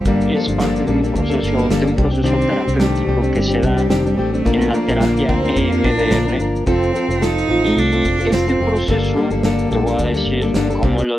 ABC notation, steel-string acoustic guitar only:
X:1
M:4/4
L:1/16
Q:"Swing 16ths" 1/4=108
K:Gm
V:1 name="Steel-string acoustic guitar"
[G,,D,G,B,DA]2 [G,B,DA] [G,B,DA] [G,,D,G,B,DA]2 [G,B,DA] [G,B,DA]2 [G,B,DA]2 [G,B,DA] [G,,D,G,B,DA] [G,B,DA] [G,CDG] [G,CDG] | [C,E,G,CDG]2 [G,CDG] [G,CDG] [C,E,G,CDG]2 [G,CDG] [G,CDG]2 [G,CDG]2 [G,CDG] [C,E,G,CDG] [G,CDG] [G,CDG] [G,CDG] | [B,,D,F,B,DB]2 [F,B,DB] [F,B,DB] [B,,D,F,B,DB]2 [F,B,DB] [F,B,DB]2 [F,B,DB]2 [F,B,DB] [B,,D,F,B,DB] [F,B,DB] [F,B,DB]2 | [F,CFA]2 [F,CFA] [CFA] [F,CFA]2 [F,CFA] [CFA]2 [CFA]2 [CFA] [F,CFA] [CFA] [F,CFA] [CFA] |
[G,,D,G,B,DA]2 [G,B,DA] [G,B,DA] [G,,D,G,B,DA]2 [G,B,DA] [G,B,DA]2 [G,B,DA]2 [G,B,DA] [G,,D,G,B,DA] [G,B,DA] [G,CDG] [G,CDG] |]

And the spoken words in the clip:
es parte de un proceso de un proceso terapéutico que se da en la terapia EMDR. Y este proceso, te voy a decir cómo lo